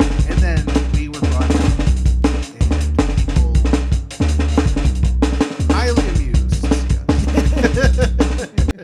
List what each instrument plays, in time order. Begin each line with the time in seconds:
0.00 808-style bass F#1, snare, closed hi-hat
0.10 snare
0.19 kick, closed hi-hat
0.30 snare
0.37 808-style bass B1, kick, closed hi-hat
0.57 kick, closed hi-hat
0.67 snare
0.75 snare, closed hi-hat
0.94 kick, closed hi-hat
1.14 closed hi-hat
1.22 808-style bass D2, snare
1.32 closed hi-hat
1.40 snare
1.50 snare, closed hi-hat
1.54 snare, closed hi-hat
1.59 snare, closed hi-hat
1.63 snare, closed hi-hat
1.68 808-style bass F#1, kick, closed hi-hat
1.79 snare
1.87 808-style bass B1, kick, closed hi-hat
1.96 closed hi-hat
2.06 kick, closed hi-hat
2.24 snare, closed hi-hat
2.34 snare
2.43 closed hi-hat
2.61 808-style bass D2, kick, closed hi-hat
2.71 snare
2.81 closed hi-hat
2.98 808-style bass F#1, snare, closed hi-hat
3.09 snare
3.17 kick, closed hi-hat
3.28 snare
3.36 808-style bass B1, kick, closed hi-hat
3.55 kick, closed hi-hat
3.65 snare
3.73 snare, closed hi-hat
3.92 kick, closed hi-hat
4.11 closed hi-hat
4.20 808-style bass D2, snare
4.29 closed hi-hat
4.39 snare
4.48 open hi-hat
4.58 snare
4.66 808-style bass F#1, kick, closed hi-hat
4.76 snare
4.85 808-style bass B1, kick, closed hi-hat
4.95 closed hi-hat
5.03 kick, closed hi-hat
5.22 snare, closed hi-hat
5.32 snare
5.41 snare, closed hi-hat
5.50 snare
5.59 808-style bass D2, closed hi-hat
5.70 snare, closed hi-hat
5.78 snare
5.88 closed hi-hat
5.96 808-style bass F#1, snare, closed hi-hat
6.07 snare
6.15 kick, closed hi-hat
6.34 808-style bass B1, kick, closed hi-hat
6.52 kick, closed hi-hat
6.63 snare
6.71 snare, closed hi-hat
6.89 kick, closed hi-hat
7.09 808-style bass C#2, snare
7.18 kick, closed hi-hat
7.27 snare
7.37 808-style bass B1, snare
7.46 kick, closed hi-hat
7.56 snare
7.64 snare
7.74 kick, closed hi-hat
7.83 808-style bass B1, kick, closed hi-hat
7.93 closed hi-hat
8.01 kick, closed hi-hat
8.20 snare, closed hi-hat
8.30 snare
8.38 closed hi-hat
8.58 808-style bass D2, kick, closed hi-hat